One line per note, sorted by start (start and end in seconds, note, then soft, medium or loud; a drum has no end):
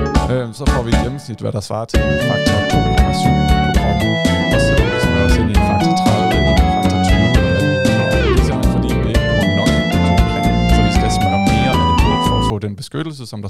0.00 0.15 D3 medium
0.00 0.15 F#3 medium
0.00 0.14 A3 medium
0.00 0.13 C#4 medium
0.00 0.16 G#4 medium
0.06 0.17 G#5 medium
0.14 0.25 D2 loud
0.14 0.23 A3 loud
0.14 0.24 A3 medium
0.14 0.23 C#4 loud
0.14 0.24 C#4 medium
0.14 0.23 D4 loud
0.14 0.24 D4 medium
0.14 0.23 C#5 medium
0.14 0.23 D5 loud
0.14 0.23 F#5 loud
0.14 kick medium
0.14 snare medium
0.14 high conga loud
0.66 0.76 D2 loud
0.66 0.75 A3 loud
0.66 0.76 A3 medium
0.66 0.75 C#4 medium
0.66 0.76 C#4 medium
0.66 0.75 D4 medium
0.66 0.76 D4 medium
0.66 0.76 C#5 medium
0.66 0.77 D5 loud
0.66 0.76 F#5 loud
0.66 kick medium
0.66 snare medium
0.66 high conga loud
0.92 1.02 D2 medium
0.92 1.01 A3 loud
0.92 1.01 A3 medium
0.92 1.01 C#4 loud
0.92 1.01 C#4 medium
0.92 1.01 D4 medium
0.92 1.02 C#5 medium
0.92 1.02 D5 medium
0.92 1.01 F#5 loud
0.92 kick medium
0.92 snare medium
0.92 high conga medium
1.94 2.15 D2 medium
1.94 2.20 C#3 medium
1.94 2.40 D3 medium
1.94 2.40 F#3 medium
1.94 2.40 A3 medium
1.94 2.11 A3 medium
1.94 2.41 C#4 medium
1.94 2.11 C#4 medium
1.94 2.41 F#4 medium
1.94 2.11 F#4 medium
1.94 2.22 C#5 medium
1.94 kick loud
1.94 closed hi-hat medium
1.94 high conga medium
1.94 low conga soft
2.08 low conga medium
2.20 2.31 B2 medium
2.20 2.70 D3 medium
2.20 2.68 D5 medium
2.20 closed hi-hat medium
2.46 2.57 F#2 medium
2.46 2.81 D3 medium
2.46 2.81 F#3 medium
2.46 2.81 A3 medium
2.46 2.62 A3 medium
2.46 2.81 C#4 medium
2.46 2.63 C#4 medium
2.46 2.81 F#4 medium
2.46 2.63 F#4 medium
2.46 snare loud
2.46 closed hi-hat medium
2.61 high conga medium
2.61 low conga soft
2.71 2.93 A1 medium
2.71 2.96 F#3 medium
2.71 2.97 F#5 medium
2.71 closed hi-hat medium
2.71 low conga medium
2.84 3.42 D3 medium
2.84 3.42 F#3 medium
2.84 3.42 A3 medium
2.84 3.42 C#4 medium
2.84 3.42 F#4 medium
2.84 low conga soft
2.98 3.08 C#2 medium
2.98 3.72 F#3 medium
2.98 3.14 A3 medium
2.98 3.14 C#4 medium
2.98 3.14 F#4 medium
2.98 3.71 F#5 medium
2.98 kick medium
2.98 closed hi-hat medium
3.23 3.65 D2 medium
3.23 3.40 C#4 soft
3.23 3.40 F#4 soft
3.23 closed hi-hat medium
3.23 high conga medium
3.23 low conga medium
3.48 3.75 D3 medium
3.48 3.76 F#3 medium
3.48 3.65 A3 medium
3.48 3.76 A3 medium
3.48 3.76 C#4 medium
3.48 3.66 C#4 medium
3.48 3.76 F#4 medium
3.48 3.66 F#4 medium
3.48 kick medium
3.48 closed hi-hat medium
3.74 3.95 C#2 medium
3.74 3.91 F3 medium
3.74 4.00 F3 medium
3.74 3.91 B3 medium
3.74 3.91 E4 medium
3.74 3.91 A4 medium
3.74 4.01 F5 medium
3.74 kick medium
3.74 closed hi-hat medium
3.74 high conga medium
3.74 low conga soft
4.00 4.12 A2 medium
4.00 4.54 E5 medium
4.00 closed hi-hat medium
4.05 4.51 E3 medium
4.25 4.36 F2 medium
4.25 4.42 F3 medium
4.25 4.38 F3 medium
4.25 4.43 B3 medium
4.25 4.39 B3 medium
4.25 4.39 C#4 medium
4.25 4.43 E4 medium
4.25 4.39 E4 medium
4.25 4.43 A4 medium
4.25 4.39 A4 medium
4.25 snare loud
4.25 closed hi-hat medium
4.40 4.85 F3 medium
4.40 4.85 B3 medium
4.40 4.86 C#4 medium
4.40 4.86 E4 medium
4.40 4.86 G4 medium
4.40 high conga medium
4.40 low conga soft
4.51 4.72 A1 medium
4.51 4.79 C#5 medium
4.51 closed hi-hat medium
4.51 low conga medium
4.56 4.78 C#3 medium
4.65 low conga soft
4.77 4.88 B1 medium
4.77 4.94 F3 medium
4.77 4.94 B3 medium
4.77 4.94 E4 medium
4.77 4.94 A4 medium
4.77 5.32 B4 medium
4.77 kick loud
4.77 closed hi-hat medium
4.82 5.34 B2 medium
4.91 5.48 B3 medium
4.91 5.48 C#4 medium
4.91 5.48 E4 medium
4.91 5.48 F4 medium
4.91 5.49 A4 medium
5.03 5.45 E2 medium
5.03 closed hi-hat medium
5.03 high conga medium
5.03 low conga medium
5.29 5.45 F3 medium
5.29 5.46 B3 medium
5.29 5.46 E4 medium
5.29 5.46 A4 medium
5.29 kick medium
5.29 snare soft
5.29 closed hi-hat medium
5.54 5.75 F#2 medium
5.54 5.71 E3 medium
5.54 6.01 F#3 medium
5.54 6.01 A3 medium
5.54 5.71 A3 medium
5.54 6.01 C#4 medium
5.54 5.71 C#4 medium
5.54 6.01 E4 medium
5.54 6.01 G#4 medium
5.54 5.71 G#4 medium
5.54 5.80 G#5 medium
5.54 kick loud
5.54 closed hi-hat medium
5.54 high conga medium
5.54 low conga soft
5.60 5.82 G#3 medium
5.69 low conga medium
5.80 5.91 E3 medium
5.80 6.30 F#3 medium
5.80 6.31 F#5 medium
5.80 closed hi-hat medium
5.80 low conga soft
5.94 low conga soft
6.06 6.17 A2 medium
6.06 6.22 E3 medium
6.06 6.41 F#3 medium
6.06 6.41 A3 medium
6.06 6.23 A3 medium
6.06 6.41 C#4 medium
6.06 6.23 C#4 medium
6.06 6.41 E4 medium
6.06 6.41 F#4 medium
6.06 6.23 G#4 medium
6.06 snare loud
6.06 closed hi-hat medium
6.20 high conga medium
6.20 low conga soft
6.31 6.53 C#2 medium
6.31 6.57 E3 medium
6.31 6.57 E5 medium
6.31 closed hi-hat medium
6.31 low conga medium
6.46 7.03 F#3 medium
6.46 7.03 A3 medium
6.46 7.03 C#4 medium
6.46 7.03 E4 medium
6.46 7.03 G#4 medium
6.46 low conga soft
6.57 6.68 E2 medium
6.57 6.74 E3 medium
6.57 7.07 F#3 medium
6.57 6.74 A3 medium
6.57 6.74 C#4 medium
6.57 6.75 G#4 medium
6.57 7.08 F#5 medium
6.57 kick loud
6.57 closed hi-hat medium
6.83 7.24 F#2 medium
6.83 7.00 A3 soft
6.83 7.00 C#4 soft
6.83 7.00 G#4 soft
6.83 closed hi-hat medium
6.83 high conga medium
6.83 low conga medium
7.08 7.34 E3 medium
7.08 7.26 E3 medium
7.08 7.35 F#3 medium
7.08 7.35 A3 medium
7.08 7.26 A3 medium
7.08 7.36 C#4 medium
7.08 7.26 C#4 medium
7.08 7.36 E4 medium
7.08 7.36 G#4 medium
7.08 7.26 G#4 medium
7.08 7.36 E5 medium
7.08 kick medium
7.08 closed hi-hat soft
7.34 7.55 F2 medium
7.34 8.35 C3 medium
7.34 7.51 D#3 medium
7.34 7.51 A3 medium
7.34 7.51 C4 medium
7.34 7.52 G4 medium
7.34 8.34 C5 medium
7.34 kick loud
7.34 closed hi-hat medium
7.34 high conga medium
7.49 low conga medium
7.60 7.71 D3 medium
7.60 closed hi-hat medium
7.85 7.97 A2 medium
7.85 8.03 D#3 medium
7.85 7.98 F3 medium
7.85 7.97 A3 medium
7.85 8.03 A3 medium
7.85 7.98 C4 medium
7.85 8.03 C4 medium
7.85 7.98 D#4 medium
7.85 7.99 G4 medium
7.85 8.03 G4 medium
7.85 snare medium
7.85 closed hi-hat medium
7.98 8.45 F3 medium
7.98 8.45 A3 medium
7.98 8.45 C4 medium
7.98 8.45 D#4 medium
7.98 8.45 F4 medium
7.98 high conga medium
8.11 8.33 C2 medium
8.11 8.29 A3 soft
8.11 8.29 C4 soft
8.11 8.29 G4 medium
8.11 snare soft
8.11 closed hi-hat medium
8.11 low conga medium
8.37 8.48 D#2 medium
8.37 8.54 D#3 medium
8.37 8.54 A3 medium
8.37 8.54 C4 medium
8.37 8.54 G4 medium
8.37 kick medium
8.37 snare soft
8.37 closed hi-hat medium
8.51 9.08 F3 medium
8.51 9.08 A3 medium
8.51 9.08 C4 medium
8.51 9.08 D#4 medium
8.51 9.08 G4 medium
8.63 9.04 B1 medium
8.63 8.80 A3 soft
8.63 8.80 C4 soft
8.63 8.80 G4 soft
8.63 9.11 D5 medium
8.63 kick medium
8.63 closed hi-hat medium
8.63 high conga medium
8.77 high conga medium
8.89 9.05 D#3 medium
8.89 9.06 A3 medium
8.89 9.06 C4 medium
8.89 9.06 G4 medium
8.89 closed hi-hat medium
8.89 low conga medium
9.04 low conga medium
9.14 9.36 A#1 medium
9.14 9.40 D3 medium
9.14 9.60 F3 medium
9.14 9.31 F3 medium
9.14 9.60 A3 medium
9.14 9.31 A3 medium
9.14 9.60 A#3 medium
9.14 9.60 D4 medium
9.14 9.31 D4 medium
9.14 9.31 F4 medium
9.14 9.61 A4 medium
9.14 9.42 D5 medium
9.14 kick medium
9.14 closed hi-hat medium
9.14 high conga medium
9.14 low conga soft
9.29 low conga medium
9.41 9.51 G2 medium
9.41 9.90 E3 medium
9.41 9.91 E5 medium
9.41 closed hi-hat medium
9.41 low conga soft
9.56 low conga soft
9.66 9.77 D2 medium
9.66 10.01 F3 medium
9.66 9.83 F3 medium
9.66 10.01 A3 medium
9.66 9.83 A3 medium
9.66 10.01 A#3 medium
9.66 10.01 D4 medium
9.66 9.83 D4 medium
9.66 9.83 F4 medium
9.66 10.01 A4 medium
9.66 snare loud
9.66 closed hi-hat medium
9.80 high conga medium
9.80 low conga soft
9.91 10.13 F2 medium
9.91 10.18 F3 medium
9.91 10.09 A3 soft
9.91 10.08 D4 soft
9.91 10.08 F4 soft
9.91 10.16 F5 medium
9.91 closed hi-hat medium
9.91 low conga medium
10.04 10.62 F3 medium
10.04 10.61 A3 medium
10.04 10.61 A#3 medium
10.04 10.61 D4 medium
10.04 10.62 A4 medium
10.08 low conga soft
10.18 10.28 A1 medium
10.18 10.92 F3 medium
10.18 10.34 F3 medium
10.18 10.34 A3 medium
10.18 10.35 D4 medium
10.18 10.35 F4 medium
10.18 10.95 F5 medium
10.18 kick medium
10.18 closed hi-hat medium
10.43 10.85 A#1 medium
10.43 10.60 A3 soft
10.43 10.60 D4 soft
10.43 10.60 F4 soft
10.43 closed hi-hat medium
10.43 high conga loud
10.69 10.96 F3 medium
10.69 10.86 F3 medium
10.69 10.96 A3 medium
10.69 10.86 A3 medium
10.69 10.96 A#3 medium
10.69 10.97 D4 medium
10.69 10.86 D4 medium
10.69 10.97 F4 medium
10.69 10.87 F4 medium
10.69 kick medium
10.69 closed hi-hat medium
10.95 11.16 A1 medium
10.95 11.12 E3 medium
10.95 11.20 F#3 medium
10.95 11.12 B3 medium
10.95 11.12 C#4 medium
10.95 11.12 G4 medium
10.95 11.22 F#5 medium
10.95 kick loud
10.95 closed hi-hat medium
10.95 high conga medium
10.95 low conga soft
11.09 low conga medium
11.21 11.32 F#2 medium
11.21 11.70 G3 medium
11.21 11.75 G5 medium
11.21 closed hi-hat medium
11.21 low conga soft
11.35 low conga soft
11.47 11.58 C#2 medium
11.47 11.59 E3 medium
11.47 11.63 E3 medium
11.47 11.59 A3 medium
11.47 11.59 B3 medium
11.47 11.63 B3 medium
11.47 11.59 C#4 medium
11.47 11.64 C#4 medium
11.47 11.59 G4 medium
11.47 11.64 G4 medium
11.47 snare loud
11.47 closed hi-hat medium
11.60 12.06 E3 medium
11.60 12.06 A3 medium
11.60 12.06 B3 medium
11.60 12.06 C#4 medium
11.60 12.06 G4 medium
11.60 high conga medium
11.60 low conga soft
11.72 11.93 E2 medium
11.72 11.89 B3 soft
11.72 11.98 B3 medium
11.72 11.89 C#4 soft
11.72 11.89 G4 soft
11.72 11.98 B5 medium
11.72 closed hi-hat medium
11.72 low conga medium
11.88 low conga soft
11.98 12.09 G1 medium
11.98 12.14 E3 medium
11.98 12.14 B3 medium
11.98 12.50 B3 medium
11.98 12.15 C#4 medium
11.98 12.15 G4 medium
11.98 12.50 B5 loud
11.98 kick medium
11.98 closed hi-hat medium
12.10 12.50 E3 medium
12.10 12.50 A3 medium
12.10 12.50 B3 medium
12.10 12.50 C#4 medium
12.10 12.50 G4 medium
12.24 12.50 A1 medium
12.24 closed hi-hat medium
12.24 high conga medium
12.24 low conga medium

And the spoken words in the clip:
øh, så får vi i gennemsnit, hvad der svarer til en faktor 2,7 på kroppen. Også selvom vi smører os ind i en faktor 30 eller en faktor 20, eller hvad det nu måtte være. Og det er simpelthen ja. fordi, vi ikke bruger nok solcreme. Altså vi skal smøre mere af det på, for at få den beskyttelse, som der